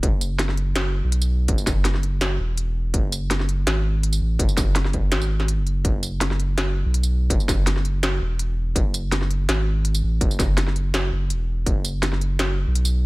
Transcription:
<<
  \new Staff \with { instrumentName = "Sub bass" } { \clef bass \time 4/4 \key fis \minor \tempo 4 = 165 fis,,2~ fis,,8. b,,4~ b,,16 | fis,,2~ fis,,8 e,,4. | fis,,2 gis,,4. a,,8 | fis,,2 gis,,4~ gis,,16 fis,,8. |
fis,,2~ fis,,8. b,,4~ b,,16 | fis,,2~ fis,,8 e,,4. | fis,,2 gis,,4. a,,8 | fis,,2~ fis,,8 fis,,8 e,,4 |
fis,,2~ fis,,8. b,,4~ b,,16 | }
  \new DrumStaff \with { instrumentName = "Drums" } \drummode { \time 4/4 <hh bd>8 <hh tamb>8 <hh sn>16 sn16 hh8 <hh sn>4 hh16 tamb8. | <hh bd>16 tamb16 <hh bd sn tamb>8 <hh sn>16 sn16 hh8 <hh sn>4 hh4 | <hh bd>8 <hh tamb>8 <hh sn>16 sn16 hh8 <hh sn>4 hh16 tamb8. | <hh bd>16 tamb16 <hh bd sn tamb>8 <hh sn>16 sn16 <hh bd>8 <hh sn>16 tamb8 sn16 hh8 hh8 |
<hh bd>8 <hh tamb>8 <hh sn>16 sn16 hh8 <hh sn>4 hh16 tamb8. | <hh bd>16 tamb16 <hh bd sn tamb>8 <hh sn>16 sn16 hh8 <hh sn>4 hh4 | <hh bd>8 <hh tamb>8 <hh sn>16 sn16 hh8 <hh sn>4 hh16 tamb8. | <hh bd>16 tamb16 <hh bd sn tamb>8 <hh sn>16 sn16 hh8 <hh sn>4 hh4 |
<hh bd>8 <hh tamb>8 <hh sn>16 sn16 hh8 <hh sn>4 hh16 tamb8. | }
>>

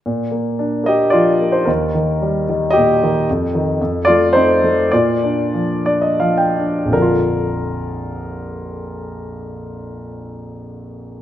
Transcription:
<<
  \new Staff \with { instrumentName = "Grand piano" } { \time 3/4 \key bes \major \tempo 4 = 102 << { r2. | r2. | r2. | r4. d''16 ees''16 f''16 g''8. |
r2. | r2. | } \\ { r4. <g' ees''>8 <f' d''>8. <ees' c''>16 | <ees' bes'>4. r8 <g' ees''>8. r16 | r4. <f' d''>8 <ees' c''>4 | <f' d''>2 r4 |
bes'2.~ | bes'2. | } >> }
  \new Staff \with { instrumentName = "Grand piano" } { \clef bass \time 3/4 \key bes \major bes,8 bes8 d'8 bes8 f8 bes8 | ees,8 ees8 g8 ees8 bes,8 ees8 | f,8 ees8 f,8 a8 c'8 a8 | bes,8 d'8 f8 d'8 f8 d'8 |
<bes,, f, d f bes f'>2.~ | <bes,, f, d f bes f'>2. | }
>>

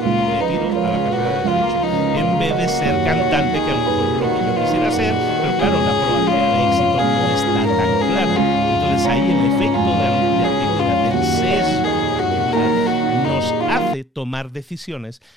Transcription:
<<
  \new Staff \with { instrumentName = "Felt piano" } { \time 4/4 \key ees \minor \tempo 4 = 86 << { r8 ces''8 des''4 f''4. ees''8 | des''8 des''4 ces''8 bes'4. r8 | des''2 f''2 | aes''4 bes''4 aes''4 aes''4 |
r8 des''8 ees''4 ges''4. f''8 | } \\ { \tuplet 3/2 { des,8 bes'8 f'8 bes'8 aes'8 bes'8 des,8 f'8 des8 bes'8 aes'8 bes'8 } | \tuplet 3/2 { ees,8 bes'8 ees'8 bes'8 aes'8 bes'8 bes,8 bes'8 ees'8 bes'8 aes'8 bes'8 } | \tuplet 3/2 { des,8 des''8 f'8 des''8 ces''8 des''8 aes,8 des''8 f'8 des''8 ces''8 des''8 } | \tuplet 3/2 { des,8 aes'8 f'8 des''8 ces''8 des''8 aes,8 des''8 f'8 des''8 ces''8 des''8 } |
\tuplet 3/2 { ees,8 bes'8 ees'8 bes'8 aes'8 bes'8 bes,8 bes'8 ees'8 bes'8 aes'8 bes'8 } | } >> }
  \new Staff \with { instrumentName = "Marimba" } { \time 4/4 \key ees \minor bes'16 bes''16 f''16 bes'16 bes''16 r16 bes'16 des''16 bes'16 bes''16 bes''16 bes'16 des''16 bes''16 bes'16 des''16 | ees'16 ees''16 bes'16 ees'16 ees''16 r16 ees'16 ges'16 ees'16 ees''16 ees''16 ees'16 r16 ees''16 ees'16 ges'16 | des'16 des''16 aes'16 des'16 des''16 r16 des'16 f'16 des'16 des''16 des''16 des'16 f'16 des''16 des'16 f'16 | des'16 des''16 aes'16 des'16 des''16 r16 des'16 f'16 r16 des''16 des''16 des'16 f'16 des''16 des'16 f'16 |
ees'16 ees''16 bes'16 ees'16 ees''16 r16 ees'16 r16 ees'16 ees''16 ees''16 ees'16 ges'16 ees''16 ees'16 ges'16 | }
  \new Staff \with { instrumentName = "Violin" } { \time 4/4 \key ees \minor f'8 ees'8 f'8 ges'8 f'8 ees'8 f'8 ges'8~ | ges'4 aes'4 ges'8 f'8 ges'4 | aes'4 f'4 aes'4 bes'8 aes'8 | f'4 des'4 f'4 aes'8 f'8 |
ges'4 aes'8 ges'8 bes'8 ges'8 ees'8 f'8 | }
  \new Staff \with { instrumentName = "Cello" } { \clef bass \time 4/4 \key ees \minor bes,16 des16 f16 bes16 f16 des16 bes,16 des16 f16 bes16 f16 des16 bes,16 des16 f16 bes16 | ges,16 bes,16 ees16 ges16 ees16 bes,16 ges,16 bes,16 ees16 ges16 ees16 bes,16 ges,16 bes,16 ees16 ges16 | f,16 aes,16 des16 f16 des16 aes,16 f,16 aes,16 des16 f16 des16 aes,16 f,16 aes,16 des16 f16 | des16 aes,16 f,16 aes,16 des16 f16 des16 aes,16 f,16 aes,16 des16 f16 des16 aes,16 f,16 aes,16 |
ges,16 bes,16 ees16 ges16 ees16 bes,16 ges,16 bes,16 ees16 ges16 ees16 bes,16 ges,16 bes,16 ees16 ges16 | }
>>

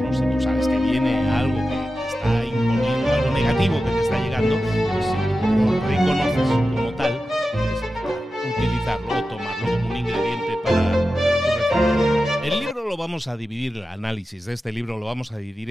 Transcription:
<<
  \new Staff \with { instrumentName = "Violin section" } { \time 4/4 \key c \minor \tempo 4 = 114 r4 ees''8. f''16 g''8. aes''16 g''8 bes''8 | \key g \minor bes'8 bes'8 c''8 d''16 c''16 bes'8 g'16 a'16 bes'8 g'8 | a'8 a'8 fis'8 g'8 a'8 fis'16 g'16 fis''8 d''16 c''16 | r4 g''4 r4 a''4 |
r4 g''4 r4 g''4 | a''8 r4. bes''8 r4. | }
  \new Staff \with { instrumentName = "Violin section" } { \time 4/4 \key c \minor << { r4 ees''4 r4 ees''4 | \key g \minor r1 | r1 | r1 |
r1 | r1 | } \\ { r2. ees''8 d''16 c''16 | bes'8 bes'8 c''8 d''16 c''16 bes'8 g'16 a'16 bes'8 g'8 | a'8 a'8 fis'8 g'8 a'8 fis'16 g'16 fis''8 d''16 c''16 | bes'8 bes'8 d''8 ees''16 d''16 c''8 a'16 bes'16 c''8 a'8 |
bes'8 bes'8 g'8 a'8 bes'8 g'16 a'16 bes'8 r8 | c''8 c''8 d''8 ees''16 d''16 c''8 bes'8 d''8 d''16 c''16 | } >> }
  \new Staff \with { instrumentName = "French horn section" } { \time 4/4 \key c \minor c'2.~ c'8 r8 | \key g \minor r1 | r1 | r1 |
r1 | r1 | }
  \new Staff \with { instrumentName = "Viola section" } { \time 4/4 \key c \minor r4 c'4 r4 c'4 | \key g \minor bes8 bes8 c'8 d'16 c'16 bes8 g16 a16 bes8 g8 | a8 a8 fis8 g8 a8 fis16 g16 fis'8 d'16 c'16 | r4 <d' bes'>4 r4 <d' fis'>4 |
r4 <d' g'>4 r4 <d' g'>4 | <a f'>8 r4. <f f'>8 r4. | }
  \new Staff \with { instrumentName = "Cello section" } { \clef bass \time 4/4 \key c \minor ees'2.~ ees'8 r8 | \key g \minor bes,8 bes,8 c8 d16 c16 bes,8 g,16 a,16 bes,8 g,8 | a,8 a,8 fis,8 g,8 a,8 fis,16 g,16 fis8 d16 c16 | bes,4 r4 a,4 r4 |
bes,4 r4 bes,4 r4 | f,4 r4 d,4 r4 | }
  \new Staff \with { instrumentName = "Double bass section" } { \clef bass \time 4/4 \key c \minor c,4 r4 g,,4 r4 | \key g \minor bes,,8 bes,,8 c,8 d,16 r16 bes,,8 g,,16 r16 bes,,8 g,,8 | a,,8 a,,8 fis,,8 g,,8 a,,8 fis,,16 r16 fis,8 d,16 r16 | bes,,4 r4 a,,4 r4 |
bes,,4 r4 bes,,4 r4 | f,,4 r4 d,4 r4 | }
>>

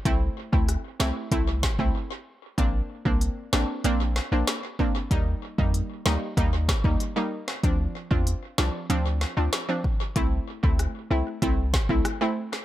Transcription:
<<
  \new Staff \with { instrumentName = "Synth pluck" } { \time 4/4 \key c \mixolydian \tempo 4 = 95 <a c' e'>8. <a c' e'>8. <a c' e'>8 <a c' e'>8. <a c' e'>16 r4 | <bes c' d'>8. <bes c' d'>8. <bes c' d'>8 <bes c' d'>8. <bes c' d'>16 r8 <bes c' d'>16 r16 | <g bes ees'>8. <g bes ees'>8. <g bes ees'>8 <g bes ees'>8. <g bes ees'>16 r16 <g bes ees'>16 r8 | <f c' d'>8. <c' d' f'>8. <f c' d'>8 <f c' d'>8. <f c' d'>16 r16 <f c' d'>16 r8 |
<a c' e'>8. <a c' e'>8. <a c' e'>8 <a c' e'>8. <a c' e'>16 r16 <a c' e'>16 r8 | }
  \new Staff \with { instrumentName = "808-style bass" } { \clef bass \time 4/4 \key c \mixolydian c,8 r16 d,8 r16 c,16 r16 c,8. c,16 r4 | bes,,8 r16 c,8 r16 a,,16 r16 bes,,8. bes,,16 r4 | ees,8 r16 f,8 r16 d,16 r16 ees,8. ees,16 r4 | d,8 r16 e,8 r16 c,16 r16 d,8. d,16 r4 |
c,8 r16 d,8 r16 c,16 r16 c,8. c,16 r4 | }
  \new DrumStaff \with { instrumentName = "Drums" } \drummode { \time 4/4 <hh bd>8. bd16 <hh ss>8 sn8 <hh bd>8 <bd sn>16 bd16 r4 | <hh bd>8. bd16 hh8 sn8 hh8 sn8 <hh sn>8 bd8 | <hh bd>8. bd16 hh8 sn8 <hh bd>8 <bd sn>16 bd16 hh8. sn16 | <hh bd>8. bd16 hh8 sn8 hh8 sn8 <hh sn>8 bd8 |
<hh bd>8. bd16 <hh ss>4 <hh bd>8 <bd sn>16 bd16 <hh ss>8. sn16 | }
>>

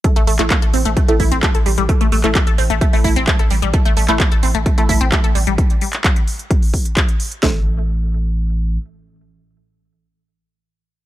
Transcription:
<<
  \new Staff \with { instrumentName = "Synth stab" } { \time 4/4 \key c \mixolydian \tempo 4 = 130 r8. <a e' a'>16 r4 r16 <a e' a'>16 <a e' a'>16 r4 r16 | r8. <a e' a'>16 r4 r16 <a e' a'>16 <a e' a'>16 r4 r16 | r8. <a e' a'>16 r4 r16 <a e' a'>16 <a e' a'>16 r4 r16 | r1 |
<a e' a'>1~ | <a e' a'>1 | }
  \new Staff \with { instrumentName = "Synth arpeggio sound" } { \time 4/4 \key c \mixolydian a16 a16 a16 a16 bes16 a'16 c'16 a16 a16 a16 e'16 c'16 a16 a'16 g16 g16 | a16 a16 a16 a16 bes16 a'16 c'16 a16 a16 a16 e'16 c'16 a16 a'16 g16 g16 | a16 a16 a16 a16 bes16 a'16 c'16 a16 a16 a16 e'16 c'16 a16 a'16 g16 g16 | r1 |
a8 r2. r8 | r1 | }
  \new Staff \with { instrumentName = "Sub bass" } { \clef bass \time 4/4 \key c \mixolydian r16 a,,16 a,,16 a,,16 r16 a,,16 a,,16 a,,16 r16 a,,16 a,,16 a,,16 r16 a,,16 a,,16 a,,16 | r16 a,,16 a,,16 a,,16 r16 a,,16 a,,16 a,,16 r16 a,,16 a,,16 a,,16 r16 a,,16 a,,16 a,,16 | r16 a,,16 a,,16 a,,16 r16 a,,16 a,,16 a,,16 r16 a,,16 a,,16 a,,16 r16 a,,16 a,,16 a,,16 | r1 |
a,,2. r4 | r1 | }
  \new DrumStaff \with { instrumentName = "Drums" } \drummode { \time 4/4 <hh bd>16 hh16 hho16 <hc hh>16 <hc hh bd>16 hh16 hho16 hh16 <hh bd>16 hh16 <hho bd>16 hh16 <hc hh bd>16 hh16 hho16 hh16 | <hh bd>16 hh16 hho16 <hc hh>16 <hc hh bd>16 hh16 hho16 hh16 <hh bd>16 hho16 <hho bd>16 hh16 <hc hh bd>16 hh16 hho16 hh16 | <hh bd>16 hh16 hho16 <hc hh>16 <hc hh bd>16 hh16 hho16 hh16 <hh bd>16 hh16 <hho bd>16 hh16 <hc hh bd>16 hh16 hho16 hh16 | <hh bd>16 hh16 hho16 <hc hh>16 <hc hh bd>16 hh16 hho16 hh16 <hh bd>16 hho16 <hho bd>16 hh16 <hc hh bd>16 hh16 hho16 hh16 |
<bd sn>4 r4 r4 r4 | r4 r4 r4 r4 | }
>>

